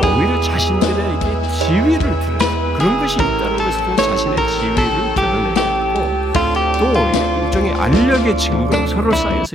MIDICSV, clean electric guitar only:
0, 0, Header, 1, 2, 480
1, 0, Start_track
1, 0, Tempo, 789474
1, 19, Time_signature, 4, 2, 24, 8
1, 5755, End_track
2, 0, Start_track
2, 0, Title_t, "Clean electric guitar"
2, 0, Program_c, 0, 27
2, 21, Note_on_c, 0, 68, 106
2, 1461, Note_off_c, 0, 68, 0
2, 1463, Note_on_c, 0, 71, 110
2, 1703, Note_off_c, 0, 71, 0
2, 1705, Note_on_c, 0, 68, 98
2, 1943, Note_off_c, 0, 68, 0
2, 1945, Note_on_c, 0, 70, 120
2, 2186, Note_off_c, 0, 70, 0
2, 2188, Note_on_c, 0, 69, 91
2, 2421, Note_off_c, 0, 69, 0
2, 2423, Note_on_c, 0, 73, 104
2, 2659, Note_off_c, 0, 73, 0
2, 2662, Note_on_c, 0, 70, 103
2, 2904, Note_off_c, 0, 70, 0
2, 2906, Note_on_c, 0, 69, 103
2, 3127, Note_off_c, 0, 69, 0
2, 3147, Note_on_c, 0, 67, 96
2, 3367, Note_off_c, 0, 67, 0
2, 3386, Note_on_c, 0, 67, 98
2, 3863, Note_off_c, 0, 67, 0
2, 3866, Note_on_c, 0, 65, 99
2, 3986, Note_off_c, 0, 65, 0
2, 3989, Note_on_c, 0, 67, 84
2, 4227, Note_off_c, 0, 67, 0
2, 4229, Note_on_c, 0, 65, 80
2, 5312, Note_on_c, 0, 62, 77
2, 5375, Note_off_c, 0, 62, 0
2, 5520, Note_off_c, 0, 65, 0
2, 5550, Note_on_c, 0, 64, 80
2, 5755, Note_off_c, 0, 64, 0
2, 5755, End_track
0, 0, End_of_file